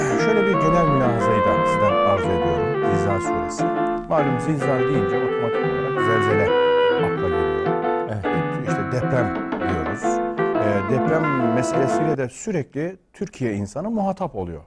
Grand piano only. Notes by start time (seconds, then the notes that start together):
0.10 A#3 D4 E4
0.52 G3 A#3 E4
0.86 G3 A#3 E4
1.02 G3 A#3 E4
1.46 G3 A#3 E4
1.88 A3 B3 F4
2.22 A3 B3 F4
2.39 A3 B3 F4
2.81 A3 B3 F4
3.24 A3 D4 F4
3.57 A3 D4 F4
3.74 A3 D4 F4
4.17 B3 D4 G#4
4.60 B3 C4 G4
4.93 B3 C4 G4
5.11 B3 C4 G4
5.52 B3 C4 G4
5.95 C4 E4 F#4
6.30 C4 E4 F#4
6.47 C4 E4 F#4
6.89 C4 E4 F#4
7.31 B3 F4 A4
7.64 B3 F4 A4
7.82 B3 F4 A4
8.23 B3 D4 G#4
8.66 C4 E4 F#4
9.00 C4 E4 F#4
9.17 C4 E4 F#4
9.60 C4 E4 F#4
9.68 F#5
9.86 D5
10.02 A3 B3 F4
10.36 A3 B3 F4
10.53 A3 B3 F4
10.95 A3 B3 F4
11.38 A3 B3 F4
11.71 A3 B3 F4
11.88 A3 B3 F4